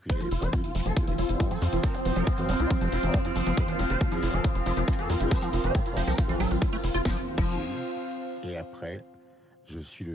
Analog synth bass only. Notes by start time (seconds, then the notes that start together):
0.31 F1
0.42 F1
0.75 F1
0.86 F1
1.07 F1
1.18 F1
1.29 F1
1.62 F2
1.73 F1
2.05 F1
2.16 F1
2.49 F1
2.60 C2
2.81 F1
2.92 F1
3.03 F1
3.36 F#1
3.47 F#1
3.79 F1
3.90 F1
4.23 F1
4.34 F1
4.55 F1
4.66 F1
4.77 F1
5.10 F2
5.20 F1
5.53 F1
5.64 F1
5.97 F1
6.07 C2
6.29 A1
6.40 A1
6.51 A1
6.84 F1
6.94 F1
7.05 F1
7.38 F1